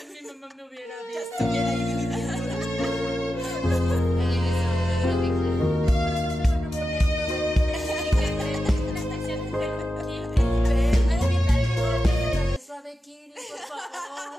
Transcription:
0.84 A#4
1.33 F#5
1.39 A#1 A#2 C#4 F4 A#4 F5
2.25 C#5
2.79 C#4 F4 A#4
3.37 C5
3.63 F1 F2 C4 F4 G#4
3.92 A#4
4.20 C5
5.03 C4 F4 G4
5.11 G#4
5.33 A#4
5.59 D#2 D#3 D#4 F#4 A#4
5.88 F5, kick, closed hi-hat
6.17 closed hi-hat
6.30 closed hi-hat
6.45 kick, closed hi-hat
6.72 D#5, closed hi-hat
7.00 kick, closed hi-hat
7.28 D#4 F#4 C5, closed hi-hat
7.56 kick, closed hi-hat
7.85 D#5, closed hi-hat
8.12 G#1 G#2 D#4 G#4 C5, kick, closed hi-hat
8.41 C#5, closed hi-hat
8.69 C5, kick, snare, closed hi-hat
8.97 closed hi-hat
9.53 D#4 G#4 C5
10.36 A#1 A#2 F4 A#4 C#5, kick, crash
10.65 closed hi-hat
10.93 A#4, kick, snare, closed hi-hat
11.21 F2 C#5, closed hi-hat
11.49 A#1, kick, closed hi-hat
11.63 snare
11.76 F4 A#4 C#5, closed hi-hat
12.05 D#5, kick, snare, closed hi-hat
12.33 F#1 C#5, closed hi-hat

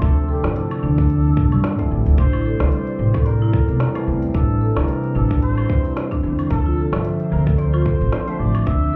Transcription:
Already playing: C3 D3 F3 A3 C4 D5 E5
0.02 D2 D4 A4, kick, closed hi-hat, shaker
0.17 shaker
0.29 G4 A4
0.42 G2 D3 F3 A3 C4 D5, snare, closed hi-hat, shaker
0.46 E4
0.56 A4, closed hi-hat, shaker
0.71 closed hi-hat, low woodblock, shaker
0.83 D2 D4
0.98 D4, kick, closed hi-hat, shaker
1.10 closed hi-hat, shaker
1.25 shaker
1.37 A1, kick
1.52 G2, closed hi-hat, low woodblock, shaker
1.64 D5, snare, closed hi-hat, shaker
1.78 A1 D3 F3 A3 C4 E4, kick, closed hi-hat, shaker
1.91 A1
2.06 D2, closed hi-hat, shaker
2.18 A1 C3 G3 C4 D4 C5, kick, closed hi-hat, shaker
2.33 E4, low woodblock, shaker
2.46 A4
2.58 D2 E3 G3 C4, snare, closed hi-hat, shaker
2.62 E4
2.72 C5, closed hi-hat, shaker
2.87 closed hi-hat, shaker
2.99 A1
3.14 A4, kick, closed hi-hat, low woodblock, shaker
3.26 A#4 D5, closed hi-hat, shaker
3.41 E4, shaker
3.53 A4, kick
3.68 E1, closed hi-hat, shaker
3.80 snare, closed hi-hat, shaker
3.93 E3 G3 A3 C4 E4, closed hi-hat, low woodblock, shaker
4.07 E2
4.22 closed hi-hat, shaker
4.34 A1 D4 A4, kick, closed hi-hat, shaker
4.50 shaker
4.61 A4
4.74 D2 E3 G3 C4 A#4 D5, snare, closed hi-hat, low woodblock, shaker
4.79 E4
4.88 closed hi-hat, shaker
5.04 closed hi-hat, shaker
5.15 A1 D4 A4
5.30 D4, kick, closed hi-hat, shaker
5.42 C5, closed hi-hat, shaker
5.58 low woodblock, shaker
5.68 E3 G3 A3 C4 E4, kick
5.84 E4, closed hi-hat, shaker
5.97 C5, snare, closed hi-hat, shaker
6.12 D4, kick, closed hi-hat, shaker
6.21 E2 D3 F3 A3 C4
6.25 E4
6.39 closed hi-hat, low woodblock, shaker
6.50 D2 D3 F3 C4 D4 A4 C5, kick, closed hi-hat, shaker
6.66 F4, shaker
6.78 A4
6.91 G2 D3 F3 A3 C4 E5, snare, closed hi-hat, low woodblock, shaker
7.05 closed hi-hat, shaker
7.20 closed hi-hat, shaker
7.32 D2 A#4
7.47 A4, kick, closed hi-hat, shaker
7.58 C5 D5, closed hi-hat, shaker
7.74 F4, low woodblock, shaker
7.85 A4, kick
8.01 A1, closed hi-hat, shaker
8.12 snare, closed hi-hat, shaker
8.26 D3 F3 A3 C4, closed hi-hat, shaker
8.30 E5
8.40 A1 D5
8.55 closed hi-hat, low woodblock, shaker
8.66 D2 D4 E5, kick, closed hi-hat, shaker
8.82 shaker

